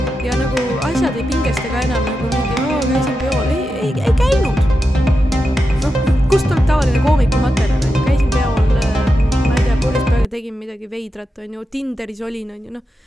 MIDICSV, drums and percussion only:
0, 0, Header, 1, 2, 480
1, 0, Start_track
1, 0, Key_signature, -3, "minor"
1, 0, Tempo, 500000
1, 67, Time_signature, 4, 2, 24, 8
1, 9838, End_track
2, 0, Start_track
2, 0, Title_t, "Drums"
2, 67, Note_on_c, 9, 36, 120
2, 163, Note_off_c, 9, 36, 0
2, 191, Note_on_c, 9, 75, 79
2, 287, Note_off_c, 9, 75, 0
2, 307, Note_on_c, 9, 42, 113
2, 307, Note_on_c, 9, 47, 85
2, 403, Note_off_c, 9, 42, 0
2, 403, Note_off_c, 9, 47, 0
2, 547, Note_on_c, 9, 36, 117
2, 548, Note_on_c, 9, 26, 125
2, 548, Note_on_c, 9, 75, 52
2, 643, Note_off_c, 9, 36, 0
2, 644, Note_off_c, 9, 26, 0
2, 644, Note_off_c, 9, 75, 0
2, 671, Note_on_c, 9, 47, 87
2, 767, Note_off_c, 9, 47, 0
2, 787, Note_on_c, 9, 42, 112
2, 787, Note_on_c, 9, 75, 78
2, 883, Note_off_c, 9, 42, 0
2, 883, Note_off_c, 9, 75, 0
2, 1027, Note_on_c, 9, 36, 127
2, 1027, Note_on_c, 9, 47, 88
2, 1123, Note_off_c, 9, 36, 0
2, 1123, Note_off_c, 9, 47, 0
2, 1151, Note_on_c, 9, 75, 52
2, 1247, Note_off_c, 9, 75, 0
2, 1267, Note_on_c, 9, 42, 116
2, 1363, Note_off_c, 9, 42, 0
2, 1391, Note_on_c, 9, 47, 86
2, 1391, Note_on_c, 9, 75, 75
2, 1487, Note_off_c, 9, 47, 0
2, 1487, Note_off_c, 9, 75, 0
2, 1507, Note_on_c, 9, 26, 120
2, 1507, Note_on_c, 9, 36, 127
2, 1603, Note_off_c, 9, 26, 0
2, 1603, Note_off_c, 9, 36, 0
2, 1747, Note_on_c, 9, 42, 109
2, 1747, Note_on_c, 9, 47, 90
2, 1747, Note_on_c, 9, 75, 53
2, 1843, Note_off_c, 9, 42, 0
2, 1843, Note_off_c, 9, 47, 0
2, 1843, Note_off_c, 9, 75, 0
2, 1987, Note_on_c, 9, 36, 127
2, 1987, Note_on_c, 9, 75, 84
2, 2083, Note_off_c, 9, 36, 0
2, 2083, Note_off_c, 9, 75, 0
2, 2111, Note_on_c, 9, 47, 91
2, 2207, Note_off_c, 9, 47, 0
2, 2227, Note_on_c, 9, 42, 111
2, 2323, Note_off_c, 9, 42, 0
2, 2351, Note_on_c, 9, 75, 53
2, 2447, Note_off_c, 9, 75, 0
2, 2467, Note_on_c, 9, 26, 119
2, 2467, Note_on_c, 9, 36, 123
2, 2467, Note_on_c, 9, 47, 94
2, 2563, Note_off_c, 9, 26, 0
2, 2563, Note_off_c, 9, 36, 0
2, 2563, Note_off_c, 9, 47, 0
2, 2591, Note_on_c, 9, 75, 82
2, 2687, Note_off_c, 9, 75, 0
2, 2707, Note_on_c, 9, 42, 113
2, 2803, Note_off_c, 9, 42, 0
2, 2831, Note_on_c, 9, 47, 89
2, 2927, Note_off_c, 9, 47, 0
2, 2947, Note_on_c, 9, 36, 127
2, 2947, Note_on_c, 9, 75, 54
2, 3043, Note_off_c, 9, 36, 0
2, 3043, Note_off_c, 9, 75, 0
2, 3071, Note_on_c, 9, 26, 37
2, 3167, Note_off_c, 9, 26, 0
2, 3187, Note_on_c, 9, 42, 112
2, 3187, Note_on_c, 9, 47, 92
2, 3187, Note_on_c, 9, 75, 84
2, 3283, Note_off_c, 9, 42, 0
2, 3283, Note_off_c, 9, 47, 0
2, 3283, Note_off_c, 9, 75, 0
2, 3551, Note_on_c, 9, 48, 52
2, 3647, Note_off_c, 9, 48, 0
2, 3667, Note_on_c, 9, 47, 78
2, 3763, Note_off_c, 9, 47, 0
2, 3791, Note_on_c, 9, 45, 85
2, 3887, Note_off_c, 9, 45, 0
2, 3907, Note_on_c, 9, 36, 120
2, 4003, Note_off_c, 9, 36, 0
2, 4032, Note_on_c, 9, 47, 92
2, 4032, Note_on_c, 9, 75, 52
2, 4128, Note_off_c, 9, 47, 0
2, 4128, Note_off_c, 9, 75, 0
2, 4147, Note_on_c, 9, 42, 108
2, 4243, Note_off_c, 9, 42, 0
2, 4272, Note_on_c, 9, 75, 76
2, 4368, Note_off_c, 9, 75, 0
2, 4387, Note_on_c, 9, 36, 115
2, 4388, Note_on_c, 9, 47, 92
2, 4483, Note_off_c, 9, 36, 0
2, 4484, Note_off_c, 9, 47, 0
2, 4628, Note_on_c, 9, 42, 104
2, 4628, Note_on_c, 9, 75, 51
2, 4724, Note_off_c, 9, 42, 0
2, 4724, Note_off_c, 9, 75, 0
2, 4752, Note_on_c, 9, 47, 91
2, 4848, Note_off_c, 9, 47, 0
2, 4867, Note_on_c, 9, 36, 122
2, 4868, Note_on_c, 9, 75, 77
2, 4963, Note_off_c, 9, 36, 0
2, 4964, Note_off_c, 9, 75, 0
2, 5108, Note_on_c, 9, 42, 106
2, 5108, Note_on_c, 9, 47, 95
2, 5204, Note_off_c, 9, 42, 0
2, 5204, Note_off_c, 9, 47, 0
2, 5232, Note_on_c, 9, 75, 50
2, 5328, Note_off_c, 9, 75, 0
2, 5347, Note_on_c, 9, 36, 123
2, 5348, Note_on_c, 9, 26, 123
2, 5443, Note_off_c, 9, 36, 0
2, 5444, Note_off_c, 9, 26, 0
2, 5472, Note_on_c, 9, 47, 94
2, 5472, Note_on_c, 9, 75, 77
2, 5568, Note_off_c, 9, 47, 0
2, 5568, Note_off_c, 9, 75, 0
2, 5588, Note_on_c, 9, 42, 105
2, 5684, Note_off_c, 9, 42, 0
2, 5827, Note_on_c, 9, 36, 123
2, 5828, Note_on_c, 9, 47, 90
2, 5828, Note_on_c, 9, 75, 51
2, 5923, Note_off_c, 9, 36, 0
2, 5924, Note_off_c, 9, 47, 0
2, 5924, Note_off_c, 9, 75, 0
2, 6068, Note_on_c, 9, 42, 110
2, 6068, Note_on_c, 9, 75, 75
2, 6164, Note_off_c, 9, 42, 0
2, 6164, Note_off_c, 9, 75, 0
2, 6192, Note_on_c, 9, 47, 90
2, 6288, Note_off_c, 9, 47, 0
2, 6307, Note_on_c, 9, 36, 122
2, 6403, Note_off_c, 9, 36, 0
2, 6432, Note_on_c, 9, 75, 50
2, 6528, Note_off_c, 9, 75, 0
2, 6548, Note_on_c, 9, 42, 112
2, 6548, Note_on_c, 9, 47, 91
2, 6644, Note_off_c, 9, 42, 0
2, 6644, Note_off_c, 9, 47, 0
2, 6672, Note_on_c, 9, 75, 78
2, 6768, Note_off_c, 9, 75, 0
2, 6787, Note_on_c, 9, 36, 127
2, 6883, Note_off_c, 9, 36, 0
2, 6912, Note_on_c, 9, 47, 88
2, 7008, Note_off_c, 9, 47, 0
2, 7028, Note_on_c, 9, 42, 111
2, 7028, Note_on_c, 9, 75, 52
2, 7124, Note_off_c, 9, 42, 0
2, 7124, Note_off_c, 9, 75, 0
2, 7267, Note_on_c, 9, 36, 124
2, 7268, Note_on_c, 9, 26, 122
2, 7268, Note_on_c, 9, 47, 88
2, 7268, Note_on_c, 9, 75, 77
2, 7363, Note_off_c, 9, 36, 0
2, 7364, Note_off_c, 9, 26, 0
2, 7364, Note_off_c, 9, 47, 0
2, 7364, Note_off_c, 9, 75, 0
2, 7508, Note_on_c, 9, 42, 108
2, 7604, Note_off_c, 9, 42, 0
2, 7632, Note_on_c, 9, 47, 91
2, 7632, Note_on_c, 9, 75, 51
2, 7728, Note_off_c, 9, 47, 0
2, 7728, Note_off_c, 9, 75, 0
2, 7747, Note_on_c, 9, 36, 124
2, 7843, Note_off_c, 9, 36, 0
2, 7872, Note_on_c, 9, 75, 81
2, 7968, Note_off_c, 9, 75, 0
2, 7988, Note_on_c, 9, 42, 111
2, 7988, Note_on_c, 9, 47, 92
2, 8084, Note_off_c, 9, 42, 0
2, 8084, Note_off_c, 9, 47, 0
2, 8228, Note_on_c, 9, 36, 124
2, 8228, Note_on_c, 9, 75, 54
2, 8324, Note_off_c, 9, 36, 0
2, 8324, Note_off_c, 9, 75, 0
2, 8351, Note_on_c, 9, 47, 87
2, 8447, Note_off_c, 9, 47, 0
2, 8467, Note_on_c, 9, 42, 110
2, 8467, Note_on_c, 9, 75, 77
2, 8563, Note_off_c, 9, 42, 0
2, 8563, Note_off_c, 9, 75, 0
2, 8708, Note_on_c, 9, 36, 124
2, 8708, Note_on_c, 9, 47, 88
2, 8804, Note_off_c, 9, 36, 0
2, 8804, Note_off_c, 9, 47, 0
2, 8831, Note_on_c, 9, 75, 51
2, 8927, Note_off_c, 9, 75, 0
2, 8947, Note_on_c, 9, 42, 111
2, 9043, Note_off_c, 9, 42, 0
2, 9071, Note_on_c, 9, 47, 86
2, 9071, Note_on_c, 9, 75, 79
2, 9167, Note_off_c, 9, 47, 0
2, 9167, Note_off_c, 9, 75, 0
2, 9187, Note_on_c, 9, 36, 126
2, 9188, Note_on_c, 9, 26, 119
2, 9283, Note_off_c, 9, 36, 0
2, 9284, Note_off_c, 9, 26, 0
2, 9428, Note_on_c, 9, 42, 107
2, 9428, Note_on_c, 9, 47, 88
2, 9428, Note_on_c, 9, 75, 52
2, 9524, Note_off_c, 9, 42, 0
2, 9524, Note_off_c, 9, 47, 0
2, 9524, Note_off_c, 9, 75, 0
2, 9668, Note_on_c, 9, 36, 121
2, 9668, Note_on_c, 9, 75, 82
2, 9764, Note_off_c, 9, 36, 0
2, 9764, Note_off_c, 9, 75, 0
2, 9791, Note_on_c, 9, 47, 89
2, 9838, Note_off_c, 9, 47, 0
2, 9838, End_track
0, 0, End_of_file